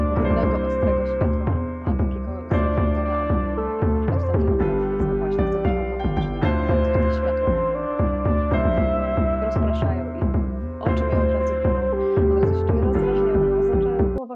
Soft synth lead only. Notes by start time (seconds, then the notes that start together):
Already playing: D5
0.44 C5
2.53 D5
3.05 D5
3.57 A4
4.09 C5
4.16 D5
4.23 C5
4.36 G4
6.70 C5
7.22 C5
7.74 D5
8.27 D5
8.53 E5
10.88 C5
11.40 C5
11.92 G4
12.44 A4
12.70 G4